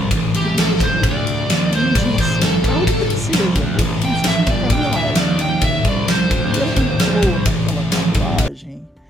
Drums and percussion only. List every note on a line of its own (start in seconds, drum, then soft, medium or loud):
0.11 kick loud
0.11 ride loud
0.34 ride medium
0.58 snare loud
0.58 ride medium
0.80 kick loud
0.80 ride medium
1.03 kick loud
1.03 ride medium
1.27 ride medium
1.50 snare loud
1.50 ride medium
1.73 ride medium
1.95 kick loud
1.95 ride medium
2.18 kick medium
2.18 ride medium
2.41 snare loud
2.41 ride medium
2.64 kick medium
2.64 ride medium
2.87 kick loud
2.87 ride medium
3.00 snare soft
3.10 ride medium
3.33 snare loud
3.33 ride loud
3.56 kick medium
3.56 ride medium
3.79 kick loud
3.79 ride loud
4.01 ride medium
4.24 snare loud
4.24 ride medium
4.47 kick loud
4.47 ride medium
4.70 kick loud
4.70 ride medium
4.82 snare soft
4.93 ride medium
5.15 snare loud
5.15 ride medium
5.39 ride medium
5.61 kick loud
5.61 ride medium
5.85 kick loud
5.85 ride medium
6.08 snare loud
6.08 ride medium
6.31 kick loud
6.31 ride medium
6.54 ride medium
6.66 snare soft
6.76 kick loud
6.76 ride medium
7.00 snare loud
7.00 ride medium
7.22 kick loud
7.22 ride medium
7.46 kick loud
7.46 ride medium
7.68 ride medium
7.92 snare loud
7.92 ride loud
8.14 kick loud
8.14 ride medium
8.38 kick loud
8.38 ride loud